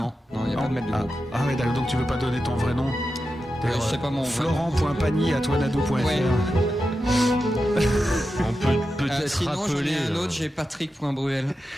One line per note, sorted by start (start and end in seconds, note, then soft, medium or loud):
0.30 0.77 E1 soft
0.30 0.76 E2 soft
0.30 0.55 B3 soft
0.30 0.55 G#4 soft
0.30 0.56 G#4 soft
0.30 0.56 B4 soft
0.30 0.56 E5 soft
0.56 0.81 B3 soft
0.56 0.81 G#4 soft
0.56 0.83 G#4 soft
0.56 0.83 B4 soft
0.56 0.65 F#5 medium
0.82 1.28 E1 soft
0.82 1.28 E2 soft
0.82 1.07 B3 soft
0.82 1.07 G#4 soft
0.82 1.09 G#4 soft
0.82 1.08 B4 soft
0.82 0.90 G#5 soft
1.08 1.32 B3 soft
1.08 1.33 G#4 soft
1.08 1.35 G#4 soft
1.08 1.35 B4 soft
1.08 1.17 B5 medium
1.33 1.79 D#2 soft
1.33 1.59 B3 soft
1.33 1.58 F#4 soft
1.33 1.60 A4 soft
1.33 1.60 B4 soft
1.33 1.59 A5 medium
1.59 1.84 B3 soft
1.59 1.84 F#4 soft
1.59 1.86 A4 soft
1.59 1.86 B4 soft
1.59 1.84 G#5 medium
1.84 2.29 D#2 medium
1.84 2.30 D#2 soft
1.84 2.09 B3 soft
1.84 2.09 F#4 soft
1.84 2.09 A4 soft
1.84 2.09 B4 soft
1.84 2.35 F#5 medium
2.10 2.34 B3 soft
2.10 2.35 F#4 soft
2.10 2.35 A4 soft
2.10 2.35 B4 soft
2.35 2.83 E1 soft
2.35 2.83 E2 medium
2.35 2.83 B3 soft
2.35 2.83 E4 soft
2.35 2.84 G#4 soft
2.35 2.84 B4 soft
2.35 2.44 G#5 medium
2.60 2.68 A5 medium
2.85 3.39 D#2 medium
2.85 3.39 D#2 soft
2.85 3.37 B3 soft
2.85 3.39 F#4 soft
2.85 3.39 A4 soft
2.85 3.39 B4 soft
2.85 3.25 B5 medium
3.25 3.31 A5 medium
3.38 4.26 E1 soft
3.38 4.25 E2 soft
3.38 4.24 B3 soft
3.38 4.26 E4 soft
3.38 4.25 G#4 soft
3.38 4.25 B4 soft
3.38 3.92 G#5 soft
4.46 4.55 E2 medium
4.46 4.54 E3 medium
4.46 4.55 E4 medium
4.46 4.55 B4 medium
4.46 4.55 G#5 medium
4.46 4.56 G#5 medium
4.72 4.82 E2 medium
4.72 4.98 F#3 medium
4.72 4.98 F#4 medium
4.72 4.82 B4 soft
4.72 4.81 G#5 medium
4.72 4.82 G#5 medium
4.99 5.07 E2 medium
4.99 5.25 G#3 medium
4.99 5.24 G#4 medium
4.99 5.08 B4 soft
4.99 5.07 G#5 soft
4.99 5.08 G#5 soft
5.24 5.33 E2 medium
5.24 5.50 B3 medium
5.24 5.50 B4 medium
5.24 5.35 B4 medium
5.24 5.32 G#5 soft
5.24 5.34 G#5 soft
5.50 5.59 D#2 medium
5.50 5.76 A3 medium
5.50 5.58 A4 medium
5.50 5.59 B4 medium
5.50 5.59 F#5 medium
5.50 5.58 A5 medium
5.76 5.84 D#2 medium
5.76 6.01 G#3 medium
5.76 5.84 G#4 medium
5.76 5.86 B4 medium
5.76 5.87 F#5 medium
5.76 5.85 A5 medium
6.02 6.11 D#2 medium
6.02 6.53 F#3 medium
6.02 6.52 F#4 medium
6.02 6.12 B4 medium
6.02 6.12 F#5 medium
6.02 6.10 A5 medium
6.28 6.36 D#2 medium
6.28 6.37 B4 medium
6.28 6.37 F#5 soft
6.28 6.37 A5 medium
6.53 6.61 E2 medium
6.53 6.78 G#3 medium
6.53 6.79 G#4 medium
6.53 6.62 B4 medium
6.53 6.62 E5 medium
6.53 6.63 G#5 medium
6.78 6.87 E2 medium
6.78 7.04 A3 medium
6.78 6.88 A4 medium
6.78 6.87 B4 medium
6.78 6.87 E5 medium
6.78 6.88 G#5 medium
7.03 7.12 A1 medium
7.03 7.42 B3 medium
7.03 7.43 B4 loud
7.03 7.13 C#5 medium
7.03 7.13 F#5 medium
7.03 7.13 A5 medium
7.30 7.38 A1 medium
7.30 7.38 C#5 medium
7.30 7.38 F#5 medium
7.30 7.39 A5 medium
7.42 7.48 A3 medium
7.42 7.57 A4 medium
7.55 7.64 B1 medium
7.55 8.08 G#3 medium
7.55 8.08 G#4 medium
7.55 7.63 B4 medium
7.55 7.64 E5 medium
7.55 7.65 G#5 medium
7.82 7.90 B1 medium
7.82 7.90 B4 medium
7.82 7.91 E5 soft
7.82 7.92 G#5 medium
8.08 8.17 B1 medium
8.08 8.61 F#3 medium
8.08 8.62 F#4 medium
8.08 8.17 B4 soft
8.08 8.17 D#5 soft
8.08 8.17 A5 soft
8.36 8.44 B1 soft
8.36 8.45 B4 soft
8.36 8.45 D#5 soft
8.36 8.44 A5 soft
8.61 8.92 E2 medium
8.61 8.92 G#3 medium
8.61 8.92 G#4 medium
8.61 8.93 B4 medium
8.61 8.93 E5 medium
8.61 8.92 G#5 medium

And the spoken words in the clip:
Non, non, il n'y a pas de mail du Ah. groupe. Ah ouais, d'accord. Donc tu veux pas donner ton vrai nom? D'ailleurs, je sais pas mon vrai nom, Florent.pagny à toinadou.fr. Ouais. On peut peut-être Euh, sinon, j'en rappeler. ai un euh, autre, j'ai Patrick.bruel.